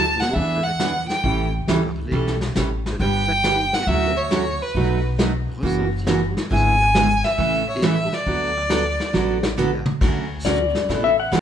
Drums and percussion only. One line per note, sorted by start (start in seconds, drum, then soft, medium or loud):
0.22 snare soft
0.35 brush sweep soft
0.35 kick soft
0.80 snare medium
0.80 hi-hat pedal medium
1.10 snare soft
1.24 brush sweep soft
1.24 kick soft
1.68 snare medium
1.68 hi-hat pedal medium
2.12 brush sweep soft
2.12 kick soft
2.27 snare soft
2.41 snare soft
2.55 snare medium
2.55 hi-hat pedal medium
2.86 snare soft
3.00 brush sweep soft
3.00 kick soft
3.44 snare medium
3.44 hi-hat pedal medium
3.73 snare soft
3.87 brush sweep soft
3.87 kick soft
4.31 snare medium
4.31 hi-hat pedal medium
4.75 brush sweep soft
4.75 kick soft
5.19 snare medium
5.19 hi-hat pedal medium
5.63 brush sweep medium
5.63 kick soft
6.07 snare medium
6.07 hi-hat pedal medium
6.37 snare soft
6.51 brush sweep soft
6.51 kick soft
6.95 snare medium
6.95 hi-hat pedal medium
7.24 snare soft
7.38 brush sweep soft
7.38 kick soft
7.82 snare medium
7.82 hi-hat pedal soft
8.12 snare soft
8.26 brush sweep soft
8.26 kick soft
8.70 snare medium
8.70 hi-hat pedal medium
9.00 snare soft
9.14 snare soft
9.43 snare medium
9.58 hi-hat pedal medium
9.58 mid tom medium
9.86 mid tom medium
10.01 brush sweep soft
10.01 kick medium
10.01 snare soft
10.01 crash medium
10.45 kick soft
10.45 snare medium
10.45 hi-hat pedal medium
10.75 snare soft
10.89 brush sweep soft
10.89 kick soft
10.89 snare soft
11.32 kick soft
11.32 snare medium
11.32 hi-hat pedal medium